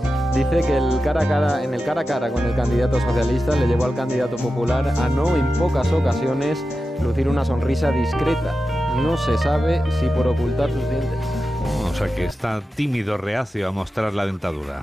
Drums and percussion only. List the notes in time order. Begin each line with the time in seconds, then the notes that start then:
0.04 shaker
0.33 shaker
0.62 shaker
0.91 shaker
1.20 shaker
1.49 shaker
1.63 shaker
1.79 shaker
2.07 shaker
2.36 shaker
2.64 shaker
2.93 shaker
3.22 shaker
3.51 shaker
3.80 shaker
3.95 shaker
4.09 shaker
4.38 shaker
4.67 shaker
4.95 shaker
5.10 shaker
5.25 shaker
5.54 shaker
5.69 shaker
5.83 shaker
6.12 shaker
6.27 shaker
6.41 shaker
6.70 shaker
6.84 shaker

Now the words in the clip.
dice que el cara a cara, en el cara a cara con el candidato socialista le llevó al candidato popular a no en pocas ocasiones lucir una sonrisa discreta. No se sabe si por ocultar sus dientes. Oh, o sea, que está tímido, reacio a mostrar la dentadura.